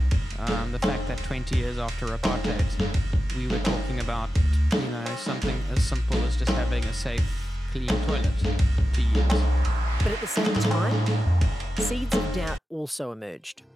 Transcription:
0.11 F1, kick, ride
0.30 ride
0.47 snare, ride
0.82 snare, ride, tabla na
1.18 D#1, ride
1.53 kick, ride
1.88 ride
2.07 ride
2.23 F1, snare, ride, tabla na
2.44 snare
2.59 kick, ride
2.78 snare, tabla ge
2.94 G1, kick, ride
3.13 kick
3.30 ride
3.50 snare
3.64 snare, ride, tabla na
4.00 F1, ride
4.35 D2, kick, ride
4.71 snare, ride
5.06 ride, tabla na
5.26 snare
5.42 G1, snare, ride
5.77 A#1, kick, ride
5.95 ride
6.12 snare, ride
6.47 snare, ride, tabla na
6.82 F1, ride
7.18 kick, ride
7.88 A#1, snare, ride, tabla na
8.09 snare
8.24 kick, ride
8.41 snare, tabla ge
8.59 C2, kick, ride, noise sweep
8.78 kick
8.94 ride
9.15 snare
9.30 snare, ride, tabla na
9.65 A#1, ride
10.00 kick, ride
10.36 snare, ride
10.45 snare, ride
10.55 A2, snare, ride
10.63 snare, ride
10.71 ride, tabla na
10.91 snare
11.06 snare, ride
11.25 F2
11.41 F1, kick, ride
11.60 ride
11.77 snare, ride
12.12 snare, ride, tabla na
12.47 D#1, ride

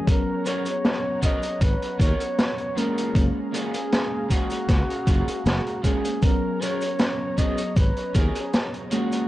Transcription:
Already playing: G#3 G#4
0.06 F#3 B3 C#4 G#4 A#4 C#5 F#5 A#5, kick, closed hi-hat, cabasa
0.46 B3 C#4 F#4 A#4 C#5, closed hi-hat, cabasa
0.66 closed hi-hat, cabasa
0.85 snare, closed hi-hat, cabasa
1.22 B3 C#4 F#4 A#4 D#5, kick, closed hi-hat, cabasa
1.43 closed hi-hat, cabasa
1.61 G#1 B4, kick, closed hi-hat, cabasa
1.82 closed hi-hat
1.99 D#2 B3 C#4 F#4 A#4 C#5, kick, closed hi-hat, cabasa
2.20 closed hi-hat, cabasa
2.38 snare, closed hi-hat, cabasa
2.58 closed hi-hat
2.76 G#3 A#3 C#4 F4 F#4 G#4 A#4 F5 A#5, closed hi-hat, cabasa
2.98 closed hi-hat, cabasa
3.15 F#1 G#3 A#3 C#4, kick, closed hi-hat, cabasa
3.53 A#3 F4 F#4 G#4, closed hi-hat, cabasa
3.74 closed hi-hat, cabasa
3.92 snare, closed hi-hat, cabasa
4.30 A#3 F4 F#4 G#4, kick, closed hi-hat, cabasa
4.50 closed hi-hat, cabasa
4.69 C#2, kick, snare, closed hi-hat, cabasa
4.90 closed hi-hat
5.07 F#1 A#3 F4 F#4 G#4, kick, closed hi-hat, cabasa
5.28 muted fretless electric bass stroke, closed hi-hat, cabasa
5.46 F#1 F#4, snare, closed hi-hat, cabasa
5.67 closed hi-hat
5.83 G#3 A#3 C#4 F4 F#4 G#4, kick, closed hi-hat, cabasa
6.05 closed hi-hat, cabasa
6.22 F#3 B3 C#4 G#4 A#4 C#5 A#5, kick, closed hi-hat, cabasa
6.61 B3 C#4 F#4 A#4 C#5, closed hi-hat, cabasa
6.81 closed hi-hat, cabasa
6.99 snare, closed hi-hat, cabasa
7.38 B3 C#4 F#4 G#4 D#5, kick, closed hi-hat, cabasa
7.58 closed hi-hat, cabasa
7.76 G#1 B4, kick, closed hi-hat, cabasa
7.96 closed hi-hat
8.14 D#2 B3 C#4 F#4 G#4 A#4, kick, closed hi-hat, cabasa
8.35 closed hi-hat, cabasa
8.53 snare, closed hi-hat, cabasa
8.74 closed hi-hat
8.91 G#3 A#3 C#4 F4 F#4 G#4 A#5, closed hi-hat, cabasa
9.12 closed hi-hat, cabasa

